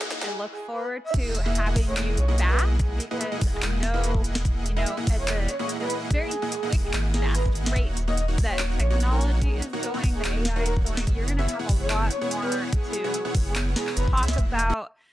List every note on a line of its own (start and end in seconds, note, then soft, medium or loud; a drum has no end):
0.00 0.27 E3 medium
0.00 0.27 A#3 medium
0.00 0.29 A#3 medium
0.00 0.10 D#4 loud
0.00 0.29 E4 medium
0.00 0.27 F#4 medium
0.00 2.44 F#4 medium
0.00 0.29 G#4 medium
0.00 0.27 D#5 medium
0.00 0.29 D#5 medium
0.00 0.29 F#5 loud
0.00 snare medium
0.00 riser medium
0.10 0.27 D#4 loud
0.10 snare loud
0.10 closed hi-hat medium
0.21 2.83 E4 loud
0.21 0.34 G#4 medium
0.21 snare medium
0.52 0.65 G#4 medium
0.73 0.86 B4 medium
1.04 1.14 E5 medium
1.14 1.75 E1 loud
1.14 1.34 A#3 medium
1.14 1.34 E4 medium
1.14 1.34 G#4 medium
1.14 1.34 D#5 medium
1.14 1.34 F#5 medium
1.14 kick loud
1.14 closed hi-hat medium
1.14 crash loud
1.35 closed hi-hat medium
1.45 1.57 A#3 medium
1.45 1.57 E4 medium
1.45 1.57 G#4 medium
1.45 1.57 D#5 medium
1.45 1.52 E5 medium
1.45 1.57 F#5 medium
1.55 1.62 E5 medium
1.55 closed hi-hat medium
1.66 1.94 A#3 medium
1.66 1.94 E4 medium
1.66 1.94 G#4 medium
1.66 1.94 D#5 medium
1.66 1.94 F#5 loud
1.76 2.16 E1 medium
1.76 kick loud
1.76 open hi-hat medium
1.87 2.00 C#5 medium
1.97 2.16 A#3 medium
1.97 2.16 E4 medium
1.97 2.16 G#4 medium
1.97 2.16 D#5 medium
1.97 2.16 F#5 loud
1.97 clap loud
1.97 closed hi-hat medium
2.17 2.99 B1 loud
2.17 2.24 C#5 medium
2.17 closed hi-hat medium
2.28 2.46 A#3 medium
2.28 2.46 E4 medium
2.28 2.46 G#4 medium
2.28 2.35 C#5 medium
2.28 2.46 D#5 medium
2.28 2.46 F#5 loud
2.38 closed hi-hat medium
2.49 2.77 A#3 medium
2.49 2.77 E4 medium
2.49 2.77 G#4 medium
2.49 2.62 B4 medium
2.49 2.77 D#5 medium
2.49 2.77 F#5 medium
2.59 closed hi-hat medium
2.79 2.93 G#4 medium
2.79 kick loud
2.79 closed hi-hat medium
3.00 closed hi-hat medium
3.11 3.23 A#3 medium
3.11 3.23 E4 medium
3.11 3.23 G#4 medium
3.11 3.17 B4 medium
3.11 3.23 D#5 medium
3.11 3.23 F#5 medium
3.21 3.28 B4 medium
3.21 closed hi-hat medium
3.32 3.60 A#3 medium
3.32 3.60 E4 medium
3.32 3.60 G#4 medium
3.32 3.60 D#5 medium
3.32 3.60 F#5 loud
3.41 3.61 E1 medium
3.41 kick loud
3.41 open hi-hat medium
3.52 3.65 G#4 medium
3.62 4.85 E1 medium
3.62 3.82 A#3 medium
3.62 3.82 E4 medium
3.62 3.82 G#4 medium
3.62 3.82 D#5 medium
3.62 3.82 F#5 loud
3.62 clap loud
3.62 closed hi-hat medium
3.83 snare medium
3.83 closed hi-hat medium
3.94 4.12 A#3 medium
3.94 4.12 E4 medium
3.94 4.12 G#4 medium
3.94 4.00 B4 medium
3.94 4.12 D#5 medium
3.94 4.12 F#5 loud
4.04 4.11 B4 medium
4.04 closed hi-hat medium
4.14 4.43 A#3 medium
4.14 4.43 E4 medium
4.14 4.43 G#4 medium
4.14 4.43 D#5 medium
4.14 kick medium
4.24 closed hi-hat medium
4.35 snare medium
4.45 4.65 A#3 medium
4.45 4.65 E4 medium
4.45 4.65 D#5 medium
4.45 kick loud
4.45 closed hi-hat medium
4.66 closed hi-hat medium
4.76 4.88 A#3 medium
4.76 4.88 E4 medium
4.76 4.88 G#4 medium
4.76 4.88 D#5 medium
4.76 4.83 E5 medium
4.76 4.88 F#5 loud
4.86 4.93 E5 medium
4.86 closed hi-hat medium
4.97 5.25 A#3 medium
4.97 5.25 E4 medium
4.97 5.25 G#4 medium
4.97 5.25 D#5 medium
4.97 5.25 F#5 loud
5.07 5.47 E1 medium
5.07 kick loud
5.07 open hi-hat medium
5.18 5.31 C#5 medium
5.28 5.47 A#3 medium
5.28 5.47 E4 medium
5.28 5.47 G#4 medium
5.28 5.47 D#5 medium
5.28 5.47 F#5 loud
5.28 clap loud
5.28 closed hi-hat medium
5.48 5.55 C#5 medium
5.48 closed hi-hat medium
5.59 5.77 A#3 medium
5.59 5.77 E4 medium
5.59 5.77 G#4 medium
5.59 5.66 C#5 medium
5.59 5.77 D#5 medium
5.59 5.77 F#5 loud
5.69 closed hi-hat medium
5.80 6.08 A#3 medium
5.80 6.08 E4 medium
5.80 6.08 G#4 medium
5.80 5.93 B4 medium
5.80 6.08 D#5 medium
5.80 6.08 F#5 medium
5.90 closed hi-hat medium
6.10 6.30 A#3 medium
6.10 6.69 G#4 loud
6.10 6.30 F#5 medium
6.10 kick loud
6.10 closed hi-hat medium
6.31 closed hi-hat medium
6.42 6.54 A#3 medium
6.42 6.54 E4 medium
6.42 6.54 G#4 medium
6.42 6.54 D#5 medium
6.42 6.54 F#5 loud
6.52 closed hi-hat medium
6.63 6.91 A#3 medium
6.63 6.91 E4 medium
6.63 6.91 G#4 medium
6.63 6.91 D#5 medium
6.63 6.91 F#5 loud
6.73 6.93 E1 medium
6.73 kick loud
6.73 open hi-hat medium
6.83 6.96 G#4 medium
6.93 7.75 G#1 medium
6.93 7.12 A#3 medium
6.93 7.12 E4 medium
6.93 7.12 G#4 medium
6.93 7.12 D#5 medium
6.93 7.12 F#5 loud
6.93 clap loud
6.93 closed hi-hat medium
7.14 7.43 A#3 medium
7.14 7.43 E4 medium
7.14 7.43 G#4 medium
7.14 7.28 G#4 medium
7.14 7.43 D#5 medium
7.14 7.43 A#5 medium
7.14 snare medium
7.14 closed hi-hat medium
7.35 7.48 B4 medium
7.35 closed hi-hat medium
7.46 7.74 A#3 loud
7.46 7.74 E4 medium
7.46 7.74 G#4 medium
7.46 7.74 D#5 medium
7.46 7.74 F#5 loud
7.46 kick medium
7.55 closed hi-hat medium
7.66 7.80 E5 medium
7.66 snare medium
7.76 8.37 D#1 loud
7.76 7.96 A#3 medium
7.76 7.96 D#4 medium
7.76 7.96 F#4 medium
7.76 7.96 C#5 medium
7.76 7.96 F#5 medium
7.76 kick loud
7.76 closed hi-hat medium
7.97 closed hi-hat medium
8.08 8.19 A#3 medium
8.08 8.19 D#4 medium
8.08 8.19 F#4 medium
8.08 8.19 C#5 medium
8.08 8.14 D#5 medium
8.08 8.19 F#5 loud
8.17 8.24 D#5 medium
8.17 closed hi-hat medium
8.28 8.56 A#3 medium
8.28 8.56 D#4 medium
8.28 8.56 F#4 medium
8.28 8.56 C#5 medium
8.28 8.56 F#5 loud
8.38 8.78 D#1 medium
8.38 kick loud
8.38 open hi-hat loud
8.49 8.62 C#5 medium
8.59 8.79 A#3 medium
8.59 8.79 D#4 medium
8.59 8.79 F#4 medium
8.59 8.79 C#5 medium
8.59 8.79 F#5 medium
8.59 clap loud
8.59 closed hi-hat medium
8.79 9.61 A#1 loud
8.79 8.86 C#5 medium
8.79 closed hi-hat medium
8.90 9.08 A#3 medium
8.90 9.08 D#4 medium
8.90 9.08 F#4 medium
8.90 8.97 C#5 medium
8.90 9.08 C#5 medium
8.90 9.08 F#5 loud
9.00 closed hi-hat medium
9.11 9.39 A#3 medium
9.11 9.39 D#4 medium
9.11 9.39 F#4 medium
9.11 9.24 A#4 medium
9.11 9.39 C#5 medium
9.11 9.39 F#5 medium
9.21 closed hi-hat medium
9.41 9.61 A#3 medium
9.41 9.61 F#4 medium
9.41 9.55 G#4 medium
9.41 9.61 C#5 medium
9.41 kick loud
9.41 closed hi-hat medium
9.62 closed hi-hat medium
9.73 9.85 A#3 medium
9.73 9.85 D#4 medium
9.73 9.85 F#4 medium
9.73 9.79 A#4 medium
9.73 9.85 C#5 medium
9.73 9.85 F#5 medium
9.83 9.90 A#4 medium
9.83 closed hi-hat medium
9.94 10.22 A#3 medium
9.94 10.22 D#4 medium
9.94 10.22 F#4 medium
9.94 10.22 C#5 medium
9.94 10.22 F#5 loud
10.04 10.23 D#1 medium
10.04 kick loud
10.04 open hi-hat loud
10.15 10.27 G#4 medium
10.24 11.06 D#1 medium
10.24 10.44 A#3 medium
10.24 10.44 D#4 medium
10.24 10.44 F#4 medium
10.24 10.44 C#5 medium
10.24 10.44 F#5 medium
10.24 clap loud
10.24 closed hi-hat medium
10.45 snare medium
10.45 closed hi-hat medium
10.56 10.74 A#3 medium
10.56 10.74 D#4 medium
10.56 10.74 F#4 medium
10.56 10.62 A#4 medium
10.56 10.74 C#5 medium
10.56 10.74 F#5 loud
10.66 10.73 A#4 medium
10.66 closed hi-hat medium
10.77 11.05 A#3 medium
10.77 kick medium
10.86 closed hi-hat medium
10.97 snare medium
11.07 11.47 F#1 loud
11.07 11.27 B3 medium
11.07 11.27 E4 medium
11.07 11.27 G#4 medium
11.07 11.27 F#5 medium
11.07 kick loud
11.07 closed hi-hat medium
11.28 closed hi-hat medium
11.39 11.50 B3 medium
11.39 11.50 E4 medium
11.39 11.50 G#4 medium
11.39 11.50 C#5 medium
11.39 11.45 E5 medium
11.39 11.50 F#5 loud
11.48 11.55 E5 medium
11.48 closed hi-hat medium
11.59 11.87 B3 medium
11.59 11.87 E4 medium
11.59 11.87 G#4 medium
11.59 11.87 C#5 medium
11.59 11.87 F#5 medium
11.69 12.09 F#1 medium
11.69 kick loud
11.69 open hi-hat loud
11.80 11.93 C#5 medium
11.90 12.10 B3 medium
11.90 12.10 E4 medium
11.90 12.09 G#4 medium
11.90 12.10 C#5 medium
11.90 12.09 F#5 loud
11.90 clap loud
11.90 closed hi-hat medium
12.10 12.17 C#5 medium
12.10 closed hi-hat medium
12.21 12.39 B3 medium
12.21 12.39 E4 medium
12.21 12.39 G#4 medium
12.21 12.28 C#5 medium
12.21 12.39 C#5 medium
12.21 12.39 F#5 loud
12.31 closed hi-hat medium
12.42 12.70 B3 medium
12.42 12.70 E4 medium
12.42 12.70 G#4 medium
12.42 12.55 B4 medium
12.42 12.70 C#5 medium
12.42 12.70 F#5 medium
12.52 closed hi-hat medium
12.73 12.92 B3 medium
12.73 12.92 E4 medium
12.73 13.31 G#4 medium
12.73 12.92 F#5 medium
12.73 kick loud
12.73 closed hi-hat medium
12.93 closed hi-hat medium
13.04 13.16 B3 medium
13.04 13.16 E4 medium
13.04 13.16 G#4 medium
13.04 13.16 C#5 medium
13.04 13.16 F#5 medium
13.14 closed hi-hat medium
13.25 13.53 B3 medium
13.25 13.53 E4 medium
13.25 13.53 G#4 medium
13.25 13.53 C#5 medium
13.25 13.53 F#5 medium
13.35 13.75 F#1 medium
13.35 kick loud
13.35 open hi-hat loud
13.46 13.58 G#4 medium
13.55 13.74 B3 medium
13.55 13.74 E4 medium
13.55 13.74 G#4 medium
13.55 13.74 C#5 medium
13.55 13.74 F#5 loud
13.55 clap loud
13.55 closed hi-hat medium
13.76 14.05 B3 medium
13.76 14.05 E4 medium
13.76 13.90 G#4 medium
13.76 14.05 G#4 medium
13.76 14.05 C#5 medium
13.76 14.05 A#5 medium
13.76 snare medium
13.76 closed hi-hat medium
13.87 clap soft
13.97 14.19 F#1 medium
13.97 14.10 B4 medium
13.97 closed hi-hat medium
14.08 14.36 B3 loud
14.08 14.36 E4 medium
14.08 14.36 G#4 medium
14.08 14.36 E5 loud
14.08 kick medium
14.17 14.37 C#2 medium
14.17 closed hi-hat medium
14.23 closed hi-hat medium
14.28 14.42 E5 loud
14.28 snare medium
14.28 closed hi-hat medium
14.33 closed hi-hat medium
14.38 14.74 E1 loud
14.38 14.58 A#3 medium
14.38 14.58 E4 medium
14.38 14.58 G#4 medium
14.38 14.58 D#5 medium
14.38 14.58 F#5 medium
14.38 kick loud
14.38 closed hi-hat medium
14.59 closed hi-hat medium
14.70 14.74 A#3 medium
14.70 14.74 E4 medium
14.70 14.74 G#4 medium
14.70 14.74 D#5 medium
14.70 14.74 E5 medium
14.70 14.74 F#5 loud